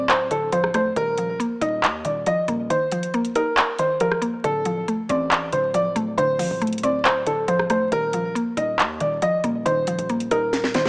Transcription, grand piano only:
0.09 0.26 C5 medium
0.31 0.48 A4 medium
0.52 0.69 C5 medium
0.75 0.92 C5 medium
0.97 1.38 A#4 loud
1.61 2.02 D#5 medium
2.05 2.22 D5 medium
2.27 2.43 D#5 medium
2.70 3.11 C5 medium
3.36 3.76 A#4 medium
3.79 3.96 C5 medium
4.01 4.17 A#4 medium
4.44 4.85 A4 loud
5.09 5.50 D5 medium
5.53 5.69 C5 medium
5.74 5.91 D5 medium
6.18 6.59 C5 loud
6.83 7.00 D5 medium
7.05 7.21 C5 medium
7.27 7.44 A4 medium
7.48 7.65 C5 medium
7.71 7.87 C5 medium
7.93 8.33 A#4 loud
8.57 8.98 D#5 medium
9.01 9.18 D5 medium
9.23 9.39 D#5 medium
9.66 10.07 C5 loud
10.31 10.72 A#4 medium
10.75 10.89 C5 medium

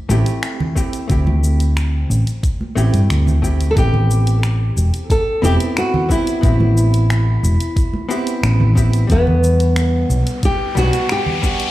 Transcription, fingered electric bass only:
0.10 0.22 A1 medium
1.10 2.03 D2 medium
2.10 2.23 A1 medium
2.76 2.89 A1 medium
2.94 3.06 G2 medium
3.10 3.70 D2 medium
3.77 4.70 A1 medium
4.77 4.89 E1 medium
5.43 5.56 E1 medium
6.43 7.37 A1 medium
7.43 7.56 E1 medium
8.43 9.03 A1 loud
9.10 10.03 E2 medium
10.10 10.23 B1 medium
10.76 10.89 B1 loud

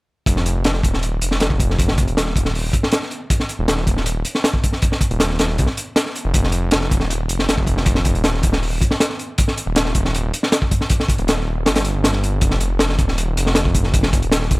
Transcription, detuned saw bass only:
0.26 0.82 F1 medium
0.83 1.20 D#1 medium
1.22 2.09 F1 medium
2.07 2.34 D#1 medium
2.36 2.72 D#1 medium
3.59 3.86 D#1 medium
3.87 4.24 D#1 medium
5.11 5.38 D#1 medium
5.39 5.59 D#1 medium
5.59 5.67 C2 medium
6.25 6.33 F1 medium
6.34 6.90 F1 medium
6.91 7.28 D#1 medium
7.29 8.16 F1 medium
8.15 8.42 D#1 medium
8.43 8.80 D#1 medium
9.66 9.93 D#1 medium
9.95 10.31 D#1 medium
11.19 11.45 D#1 medium
11.47 11.67 D#1 medium
11.66 12.40 G1 medium
12.42 12.97 F1 medium
12.99 13.35 D#1 medium
13.37 14.24 F1 medium
14.22 14.49 D#1 medium
14.51 14.60 D#1 medium

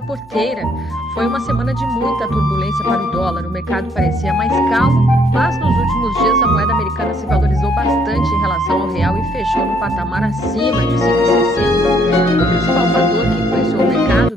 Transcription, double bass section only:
0.00 0.46 A#1 medium
0.63 1.31 D#2 soft
1.47 2.14 A#1 medium
2.30 2.97 D2 medium
3.14 3.81 D#2 medium
3.97 4.63 D#2 medium
4.80 5.46 E1 medium
5.63 6.30 F1 medium
6.46 7.13 D#2 medium
7.29 7.97 C#2 medium
8.13 8.82 D#2 medium
8.99 9.69 F1 medium
9.86 10.55 C2 soft
10.72 11.40 A#1 medium
11.57 12.24 F1 medium
12.40 13.07 A1 medium
13.24 13.91 A1 medium
14.08 14.29 A#1 medium

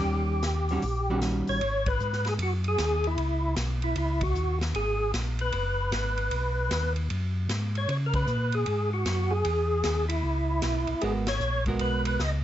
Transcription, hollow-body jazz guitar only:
0.00 0.41 D#3 medium
0.00 0.42 G3 medium
0.00 0.42 C#4 medium
0.71 0.82 D#3 medium
0.71 0.83 G3 medium
0.71 0.83 C#4 medium
0.71 0.83 F#4 medium
1.10 1.59 D#3 medium
1.10 1.59 G3 medium
1.10 1.60 C#4 medium
1.10 1.60 F#4 medium
11.03 11.25 G#3 medium
11.03 11.25 B3 medium
11.03 11.26 F#4 medium
11.03 11.26 A#4 medium
11.67 12.17 G#3 medium
11.67 12.17 B3 medium
11.67 12.18 F#4 medium
11.67 12.18 A#4 medium

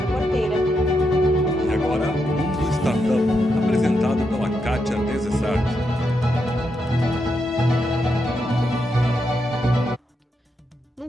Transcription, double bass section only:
0.09 0.13 D2 medium
0.32 0.36 D2 soft
0.55 0.59 D2 soft
0.77 0.82 D2 medium
0.98 1.03 D2 medium
1.21 1.26 D2 soft
1.44 1.48 D2 soft
1.68 1.72 D2 medium
1.92 1.96 D2 medium
2.13 2.18 D2 soft
2.36 2.40 D2 soft
2.58 2.63 D2 soft
2.82 2.86 F#1 medium
3.05 3.09 F#1 soft
3.26 3.31 F#1 soft
3.49 3.54 F#1 soft
3.73 3.77 F#1 soft
3.95 4.00 F#1 soft
4.17 4.22 C#2 soft
4.41 4.45 C#2 soft
4.63 4.68 C#2 soft
4.86 4.90 C#2 soft
5.10 5.14 C#2 soft
5.32 5.37 C#2 soft
5.55 5.60 E1 soft
5.77 5.82 E1 soft
6.00 6.05 E1 soft
6.21 6.26 E1 soft
6.44 6.49 E1 soft
6.90 6.94 E1 soft
7.12 7.17 E1 soft
7.58 7.63 E1 soft
7.81 7.86 E1 soft
8.04 8.08 E1 soft
8.26 8.30 B1 soft
8.49 8.54 B1 soft
8.71 8.76 B1 soft
8.94 8.98 B1 medium
9.16 9.21 B1 soft
9.62 9.67 B1 medium
9.85 9.90 B1 soft

